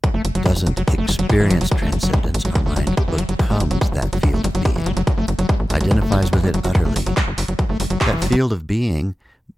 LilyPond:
<<
  \new Staff \with { instrumentName = "Acid bass" } { \clef bass \time 4/4 \key fis \phrygian \tempo 4 = 143 fis16 a16 r16 fis16 g16 r8 fis16 fis16 a16 g16 fis16 g'16 e16 g16 fis16 | fis16 a16 r16 fis16 r8. fis16 fis16 a16 g16 fis16 g'16 e16 g16 fis16 | fis16 a16 r16 fis16 g16 r8 fis16 fis16 a16 g16 fis16 g'16 e16 g16 fis16 | fis16 a16 r16 fis16 g16 r8 fis16 fis16 a16 fis'16 fis16 e16 g16 fis16 fis'16 |
fis16 a16 r16 fis16 g16 r8 fis16 fis16 a16 g16 fis16 g'16 e16 g16 fis16 | }
  \new Staff \with { instrumentName = "Analog synth bass" } { \clef bass \time 4/4 \key fis \phrygian r16 fis,,16 fis,,16 fis,,16 r16 fis,,16 fis,,16 fis,,16 r16 fis,,16 fis,,16 fis,,16 r16 fis,,16 fis,,16 fis,,16 | r16 fis,,16 fis,,16 fis,,16 r16 a,,16 a,,16 a,,16 r16 fis,,16 fis,,16 fis,,16 r16 fis,,16 fis,,16 fis,,16 | r16 fis,,16 fis,,16 fis,,16 r16 fis,,16 fis,,16 fis,,16 r16 fis,,16 fis,,16 fis,,16 r16 fis,,16 fis,,16 fis,,16 | r16 fis,,16 fis,,16 fis,,16 r16 a,,16 a,,16 a,,16 r16 fis,,16 fis,,16 fis,,16 r16 fis,,16 fis,,16 fis,,16 |
r16 fis,,16 fis,,16 fis,,16 r16 fis,,16 fis,,16 fis,,16 r16 fis,,16 fis,,16 fis,,16 r16 fis,,16 fis,,16 fis,,16 | }
  \new DrumStaff \with { instrumentName = "Drums" } \drummode { \time 4/4 <hh bd>8 hh16 hh16 <hh bd>8 hh16 hh16 <hh bd>8 hh16 hh16 <hh bd>8 hh16 hh16 | <hh bd>8 hh16 hh16 <hh bd>8 hh16 hh16 <hh bd>8 hh16 hh16 <hh bd>8 hh16 hh16 | <hh bd>8 hh16 hh16 <hh bd>8 hh16 hh16 <hh bd>8 hh16 hh16 <hh bd>8 hh16 hh16 | <hh bd>8 hh16 hh16 <hh bd>8 hh16 hh16 <hh bd>8 hh16 hh16 <hh bd>8 hh16 hh16 |
<hh bd>8 hho16 hh16 <hc hh bd>8 <hc hho>16 hh16 <hh bd>8 hho16 hh16 <hc hh bd>8 hho16 hh16 | }
>>